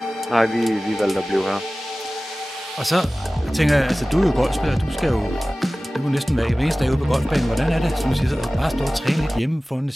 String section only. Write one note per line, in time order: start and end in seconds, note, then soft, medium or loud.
0.00 3.00 G2 medium
0.00 3.00 D3 medium
0.00 3.00 A#3 medium
0.00 3.00 A4 medium
0.00 3.02 G5 medium
3.04 9.39 A#3 medium
3.04 9.39 D4 medium
3.04 6.48 G4 medium
6.49 9.39 A#4 medium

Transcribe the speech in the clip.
nej, vi, vi valgte at blive her. Og så tænker jeg, altså du er jo golfspiller, du skal jo det er jo næsten hver eneste dag ude på golfbanen. Hvordan er det, som du siger, så bare stå og træne lidt hjemme foran et